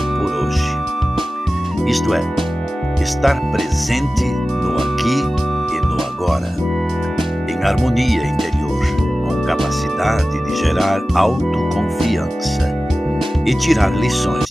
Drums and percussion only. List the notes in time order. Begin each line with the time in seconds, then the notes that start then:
0.27 closed hi-hat
0.56 kick, closed hi-hat
0.87 closed hi-hat
1.02 kick
1.18 snare, closed hi-hat
1.47 kick, open hi-hat
1.63 snare
1.77 closed hi-hat
2.08 closed hi-hat
2.21 closed hi-hat
2.37 snare, closed hi-hat
2.68 closed hi-hat
2.97 kick, closed hi-hat
3.27 kick, closed hi-hat
3.58 snare, closed hi-hat
3.72 kick
3.87 open hi-hat
4.17 kick, closed hi-hat
4.49 closed hi-hat
4.62 closed hi-hat
4.78 snare, closed hi-hat
5.08 closed hi-hat
5.24 closed hi-hat
5.38 kick, closed hi-hat
5.68 closed hi-hat
5.83 kick
5.99 snare, closed hi-hat
6.27 kick, open hi-hat
6.44 snare
6.58 closed hi-hat
6.89 closed hi-hat
7.02 closed hi-hat
7.18 snare, closed hi-hat
7.48 closed hi-hat
7.78 kick, closed hi-hat
8.08 kick, closed hi-hat
8.39 snare, closed hi-hat
8.53 kick
8.68 open hi-hat
8.83 kick, snare
8.98 kick, closed hi-hat
9.30 closed hi-hat
9.43 closed hi-hat
9.58 snare, closed hi-hat
9.89 closed hi-hat
10.04 closed hi-hat
10.19 kick, closed hi-hat
10.49 closed hi-hat
10.64 kick
10.80 snare, closed hi-hat
11.09 kick, open hi-hat
11.39 closed hi-hat
11.71 closed hi-hat
12.00 snare, closed hi-hat
12.30 closed hi-hat
12.60 kick, closed hi-hat
12.90 kick, closed hi-hat
13.21 snare, closed hi-hat
13.35 kick
13.50 open hi-hat
13.66 snare
13.80 kick, closed hi-hat
14.12 closed hi-hat
14.41 snare, closed hi-hat